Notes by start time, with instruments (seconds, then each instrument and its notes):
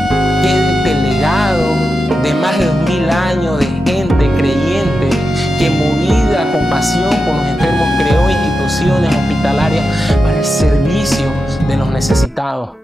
Already playing: grand piano A#3 C#4 G#4, violin F#5
0.10 fretless electric bass G#1, tonewheel organ D#3 G#3 C4 F#4, grand piano C4 F#4 G#4
0.85 fretless electric bass G#1
1.11 violin F5
1.60 fretless electric bass D#2
2.09 grand piano C4 F#4 A#4, violin D#5, tonewheel organ F5, snare
2.60 fretless electric bass C2, snare
2.87 violin C5, snare
3.11 snare
3.60 fretless electric bass F1, snare
3.86 snare
4.10 fretless electric bass F#1, grand piano C#3 D#4 F#4 A#4, steel-string acoustic guitar F#3, tonewheel organ A#3 C#4 F#4, violin C#5, kick, floor tom
4.34 steel-string acoustic guitar C#4
4.60 steel-string acoustic guitar D#4
4.85 fretless electric bass F#1, steel-string acoustic guitar C#4, floor tom
5.10 steel-string acoustic guitar A#4, violin F5, snare
5.35 steel-string acoustic guitar D#4
5.60 fretless electric bass C#2, steel-string acoustic guitar A#4, floor tom
5.85 steel-string acoustic guitar C#4
6.09 steel-string acoustic guitar F#3, grand piano D#4 F#4 A#4, violin F#5, kick, floor tom
6.35 steel-string acoustic guitar C#4
6.60 fretless electric bass A#1, steel-string acoustic guitar D#4
6.85 steel-string acoustic guitar C#4
7.10 steel-string acoustic guitar A#4, snare
7.35 steel-string acoustic guitar D#4
7.59 fretless electric bass C2, steel-string acoustic guitar A#4, violin G#5, floor tom
7.85 steel-string acoustic guitar C#4
8.10 fretless electric bass C#2, grand piano G#2 C#4 F4 C5, steel-string acoustic guitar C#3, tonewheel organ C#3 F3 G#3, kick, floor tom
8.35 steel-string acoustic guitar G#3
8.60 steel-string acoustic guitar C4
8.85 fretless electric bass C#2, steel-string acoustic guitar G#3, floor tom
9.08 steel-string acoustic guitar G#4, violin F5, snare
9.35 steel-string acoustic guitar C4
9.60 fretless electric bass G#1, steel-string acoustic guitar G#4, floor tom
9.85 steel-string acoustic guitar G#3
10.09 steel-string acoustic guitar C#3, grand piano C#4 F4 G#4, violin D#5, kick, floor tom
10.35 steel-string acoustic guitar G#3
10.60 fretless electric bass F1, kick
10.85 steel-string acoustic guitar G#3, violin C#5
11.10 steel-string acoustic guitar G#4, snare
11.35 steel-string acoustic guitar C4
11.60 fretless electric bass G#1, steel-string acoustic guitar G#4, floor tom
11.85 steel-string acoustic guitar G#3
12.10 fretless electric bass A#1, steel-string acoustic guitar A#2, tonewheel organ A#3, grand piano C#4 G#4 A#4, violin C#5, kick, floor tom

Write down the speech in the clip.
¿Qué de este legado de más de dos mil años de gente creyente que movida con pasión por los enfermos creó instituciones hospitalarias para el servicio de los necesitados?